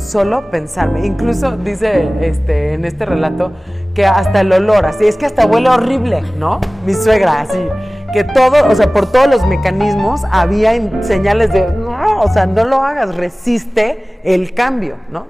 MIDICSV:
0, 0, Header, 1, 4, 480
1, 0, Start_track
1, 0, Tempo, 573614
1, 1622, Time_signature, 4, 2, 24, 8
1, 10586, End_track
2, 0, Start_track
2, 0, Title_t, "Upright piano"
2, 0, Program_c, 0, 0
2, 0, Note_on_c, 0, 50, 71
2, 0, Note_on_c, 0, 55, 65
2, 0, Note_on_c, 0, 60, 66
2, 0, Note_on_c, 0, 65, 76
2, 0, Note_on_c, 0, 75, 75
2, 147, Note_off_c, 0, 50, 0
2, 148, Note_off_c, 0, 55, 0
2, 149, Note_off_c, 0, 60, 0
2, 153, Note_off_c, 0, 65, 0
2, 160, Note_off_c, 0, 75, 0
2, 209, Note_on_c, 0, 74, 77
2, 642, Note_off_c, 0, 74, 0
2, 663, Note_on_c, 0, 49, 55
2, 668, Note_on_c, 0, 54, 50
2, 669, Note_on_c, 0, 59, 47
2, 678, Note_on_c, 0, 64, 58
2, 681, Note_on_c, 0, 72, 73
2, 949, Note_off_c, 0, 49, 0
2, 951, Note_off_c, 0, 54, 0
2, 952, Note_off_c, 0, 59, 0
2, 956, Note_off_c, 0, 64, 0
2, 990, Note_on_c, 0, 48, 54
2, 993, Note_on_c, 0, 53, 47
2, 997, Note_on_c, 0, 58, 45
2, 1003, Note_on_c, 0, 63, 55
2, 1119, Note_off_c, 0, 72, 0
2, 1402, Note_off_c, 0, 48, 0
2, 1404, Note_off_c, 0, 53, 0
2, 1406, Note_off_c, 0, 58, 0
2, 1409, Note_off_c, 0, 63, 0
2, 1618, Note_on_c, 0, 46, 59
2, 1627, Note_on_c, 0, 51, 57
2, 1630, Note_on_c, 0, 57, 57
2, 1633, Note_on_c, 0, 62, 64
2, 1908, Note_off_c, 0, 46, 0
2, 1913, Note_off_c, 0, 51, 0
2, 1915, Note_off_c, 0, 57, 0
2, 1916, Note_off_c, 0, 62, 0
2, 2583, Note_on_c, 0, 48, 62
2, 2590, Note_on_c, 0, 53, 57
2, 2597, Note_on_c, 0, 58, 60
2, 2603, Note_on_c, 0, 63, 69
2, 2872, Note_off_c, 0, 48, 0
2, 2876, Note_off_c, 0, 53, 0
2, 2880, Note_off_c, 0, 58, 0
2, 2882, Note_off_c, 0, 63, 0
2, 3391, Note_on_c, 0, 77, 94
2, 3546, Note_off_c, 0, 77, 0
2, 3560, Note_on_c, 0, 75, 76
2, 4003, Note_off_c, 0, 75, 0
2, 4047, Note_on_c, 0, 74, 84
2, 4486, Note_off_c, 0, 74, 0
2, 4509, Note_on_c, 0, 48, 60
2, 4513, Note_on_c, 0, 53, 51
2, 4517, Note_on_c, 0, 58, 52
2, 4521, Note_on_c, 0, 63, 68
2, 4522, Note_on_c, 0, 72, 72
2, 4964, Note_off_c, 0, 72, 0
2, 5246, Note_off_c, 0, 48, 0
2, 5248, Note_off_c, 0, 53, 0
2, 5250, Note_off_c, 0, 58, 0
2, 5253, Note_off_c, 0, 63, 0
2, 5802, Note_on_c, 0, 69, 76
2, 5953, Note_off_c, 0, 69, 0
2, 5968, Note_on_c, 0, 70, 70
2, 6270, Note_off_c, 0, 70, 0
2, 6272, Note_on_c, 0, 73, 85
2, 6427, Note_off_c, 0, 73, 0
2, 6447, Note_on_c, 0, 74, 74
2, 6749, Note_off_c, 0, 74, 0
2, 6764, Note_on_c, 0, 77, 83
2, 6913, Note_off_c, 0, 77, 0
2, 6935, Note_on_c, 0, 79, 90
2, 7229, Note_on_c, 0, 50, 71
2, 7232, Note_off_c, 0, 79, 0
2, 7234, Note_on_c, 0, 75, 90
2, 7235, Note_on_c, 0, 55, 69
2, 7241, Note_on_c, 0, 60, 65
2, 7244, Note_on_c, 0, 65, 76
2, 7373, Note_off_c, 0, 50, 0
2, 7377, Note_off_c, 0, 55, 0
2, 7380, Note_off_c, 0, 60, 0
2, 7381, Note_off_c, 0, 65, 0
2, 7387, Note_off_c, 0, 75, 0
2, 7409, Note_on_c, 0, 74, 74
2, 7708, Note_off_c, 0, 74, 0
2, 7716, Note_on_c, 0, 77, 96
2, 7857, Note_on_c, 0, 81, 63
2, 7868, Note_off_c, 0, 77, 0
2, 7890, Note_off_c, 0, 81, 0
2, 7892, Note_on_c, 0, 82, 96
2, 8189, Note_off_c, 0, 82, 0
2, 8205, Note_on_c, 0, 80, 90
2, 8351, Note_off_c, 0, 80, 0
2, 8359, Note_on_c, 0, 81, 90
2, 8661, Note_off_c, 0, 81, 0
2, 8673, Note_on_c, 0, 74, 87
2, 8766, Note_off_c, 0, 74, 0
2, 9137, Note_on_c, 0, 54, 70
2, 9144, Note_on_c, 0, 57, 70
2, 9148, Note_on_c, 0, 60, 71
2, 9154, Note_on_c, 0, 65, 80
2, 9283, Note_off_c, 0, 54, 0
2, 9287, Note_off_c, 0, 57, 0
2, 9289, Note_off_c, 0, 60, 0
2, 9292, Note_off_c, 0, 65, 0
2, 9315, Note_on_c, 0, 74, 77
2, 9616, Note_off_c, 0, 74, 0
2, 9625, Note_on_c, 0, 77, 96
2, 10226, Note_off_c, 0, 77, 0
2, 10268, Note_on_c, 0, 78, 79
2, 10586, Note_off_c, 0, 78, 0
2, 10586, End_track
3, 0, Start_track
3, 0, Title_t, "Upright bass"
3, 0, Program_c, 1, 32
3, 174, Note_on_c, 1, 33, 89
3, 643, Note_off_c, 1, 33, 0
3, 660, Note_on_c, 1, 31, 87
3, 1126, Note_off_c, 1, 31, 0
3, 1137, Note_on_c, 1, 34, 82
3, 1606, Note_off_c, 1, 34, 0
3, 1619, Note_on_c, 1, 36, 87
3, 2088, Note_off_c, 1, 36, 0
3, 2101, Note_on_c, 1, 38, 81
3, 2570, Note_off_c, 1, 38, 0
3, 2584, Note_on_c, 1, 39, 80
3, 3052, Note_off_c, 1, 39, 0
3, 3068, Note_on_c, 1, 41, 89
3, 3535, Note_off_c, 1, 41, 0
3, 3548, Note_on_c, 1, 43, 83
3, 4015, Note_off_c, 1, 43, 0
3, 4025, Note_on_c, 1, 45, 89
3, 4494, Note_off_c, 1, 45, 0
3, 4506, Note_on_c, 1, 46, 86
3, 4975, Note_off_c, 1, 46, 0
3, 4987, Note_on_c, 1, 42, 86
3, 5455, Note_off_c, 1, 42, 0
3, 5471, Note_on_c, 1, 43, 85
3, 5937, Note_off_c, 1, 43, 0
3, 5945, Note_on_c, 1, 45, 81
3, 6414, Note_off_c, 1, 45, 0
3, 6423, Note_on_c, 1, 43, 80
3, 6892, Note_off_c, 1, 43, 0
3, 6900, Note_on_c, 1, 41, 79
3, 7370, Note_off_c, 1, 41, 0
3, 7387, Note_on_c, 1, 39, 82
3, 7853, Note_off_c, 1, 39, 0
3, 7864, Note_on_c, 1, 38, 91
3, 8330, Note_off_c, 1, 38, 0
3, 8337, Note_on_c, 1, 36, 84
3, 8805, Note_off_c, 1, 36, 0
3, 8822, Note_on_c, 1, 34, 85
3, 9286, Note_off_c, 1, 34, 0
3, 9293, Note_on_c, 1, 38, 81
3, 9760, Note_off_c, 1, 38, 0
3, 9773, Note_on_c, 1, 39, 92
3, 10239, Note_off_c, 1, 39, 0
3, 10254, Note_on_c, 1, 41, 88
3, 10586, Note_off_c, 1, 41, 0
3, 10586, End_track
4, 0, Start_track
4, 0, Title_t, "Muted upright bass strokes"
4, 19, Note_on_c, 9, 29, 40
4, 103, Note_off_c, 9, 29, 0
4, 10586, End_track
0, 0, End_of_file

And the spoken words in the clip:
solo pensarme. Incluso dice este, en este relato que hasta el olor, así, es que hasta huele horrible, ¿no? Mi suegra, así que todo, o sea, por todos los mecanismos había señales de, no, o sea, no lo hagas, resiste el cambio, ¿no?